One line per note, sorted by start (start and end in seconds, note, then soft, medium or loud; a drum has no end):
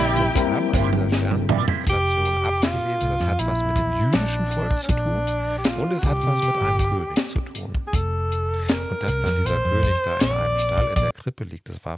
0.00 0.28 A#1 medium
0.00 0.15 G3 medium
0.00 0.13 A#3 medium
0.00 0.15 A#3 medium
0.00 0.15 C4 medium
0.00 0.14 E4 medium
0.00 0.15 E4 medium
0.00 1.12 E4 loud
0.00 0.14 G4 medium
0.00 1.45 G4 loud
0.00 0.16 A#4 medium
0.00 0.14 D5 medium
0.00 1.45 G5 loud
0.16 closed hi-hat medium
0.16 low conga medium
0.35 1.66 G3 medium
0.35 1.66 A#3 medium
0.35 1.67 C4 medium
0.35 1.67 E4 medium
0.35 1.67 A#4 medium
0.35 muted clean electric guitar stroke soft
0.35 kick medium
0.35 closed hi-hat loud
0.73 1.64 G1 medium
0.73 0.89 A#3 medium
0.73 0.89 E4 medium
0.73 0.89 G4 medium
0.73 0.89 C5 medium
0.73 kick medium
0.73 closed hi-hat medium
0.73 muted conga soft
0.93 high conga medium
1.12 muted clean electric guitar stroke soft
1.12 snare medium
1.31 muted clean electric guitar stroke soft
1.31 high conga medium
1.49 1.65 A#3 medium
1.49 1.65 E4 medium
1.49 1.65 G4 medium
1.49 1.65 D5 medium
1.49 mid tom medium
1.49 muted conga soft
1.49 high conga medium
1.49 low conga medium
1.68 1.84 A#3 soft
1.68 1.84 E4 medium
1.68 1.84 G4 soft
1.68 1.84 C5 medium
1.68 floor tom loud
1.87 2.78 F1 medium
1.87 2.60 G4 loud
1.87 kick medium
1.87 closed hi-hat medium
2.25 closed hi-hat medium
2.44 closed hi-hat soft
2.62 3.41 F4 medium
2.62 snare medium
2.62 closed hi-hat medium
3.01 3.16 C2 medium
3.01 closed hi-hat medium
3.20 3.35 F2 medium
3.20 snare soft
3.39 3.99 A#1 medium
3.39 4.16 E4 medium
3.39 closed hi-hat medium
3.76 kick medium
3.76 closed hi-hat medium
4.13 4.74 A#1 medium
4.13 4.82 D4 medium
4.13 snare medium
4.13 closed hi-hat medium
4.51 closed hi-hat medium
4.71 kick medium
4.83 4.91 C#4 medium
4.89 5.80 A#1 medium
4.89 5.57 D4 medium
4.89 kick loud
4.89 closed hi-hat medium
5.27 closed hi-hat medium
5.58 5.67 G4 medium
5.64 6.00 F4 medium
5.64 snare loud
5.64 closed hi-hat medium
5.98 6.06 F#4 medium
6.03 6.19 C2 medium
6.03 7.56 G4 loud
6.03 kick loud
6.03 closed hi-hat medium
6.21 6.38 C3 medium
6.21 closed hi-hat soft
6.42 muted fingered electric bass stroke soft
6.42 closed hi-hat medium
6.61 6.91 G1 medium
6.79 kick medium
6.79 closed hi-hat medium
7.16 snare medium
7.16 closed hi-hat medium
7.36 kick medium
7.55 closed hi-hat medium
7.74 kick medium
7.87 7.97 G#4 medium
7.93 8.84 F1 medium
7.93 8.64 A4 loud
7.93 kick loud
7.93 closed hi-hat medium
8.32 closed hi-hat medium
8.64 8.72 A4 medium
8.68 9.47 A#4 medium
8.68 snare loud
8.68 closed hi-hat medium
9.08 9.22 C2 medium
9.08 closed hi-hat medium
9.26 9.41 F2 medium
9.26 snare soft
9.26 closed hi-hat soft
9.45 9.60 A#1 medium
9.45 10.22 C5 medium
9.45 closed hi-hat medium
9.65 9.94 F2 medium
9.83 kick medium
9.83 closed hi-hat medium
10.20 10.81 A#1 medium
10.20 10.95 D5 loud
10.20 snare medium
10.20 closed hi-hat medium
10.59 closed hi-hat medium
10.78 kick medium
10.96 11.11 A#1 loud
10.96 11.11 D5 loud
10.96 kick loud
10.96 closed hi-hat medium